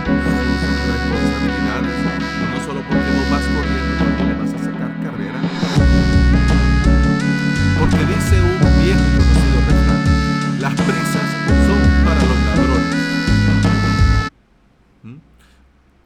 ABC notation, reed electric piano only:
X:1
M:4/4
L:1/8
Q:"Swing 16ths" 1/4=84
K:Bdor
V:1 name="Reed electric piano"
[E,G,B,C]3 [E,G,B,C]4- [E,G,B,C] | [E,G,B,C]3 [E,G,B,C]4- [E,G,B,C] | [D,F,A,C]3 [D,F,A,C]4- [D,F,A,C] | [D,F,A,C]3 [D,F,A,C]4- [D,F,A,C] |
[E,G,B,C]3 [E,B,C]4- [E,B,C] |]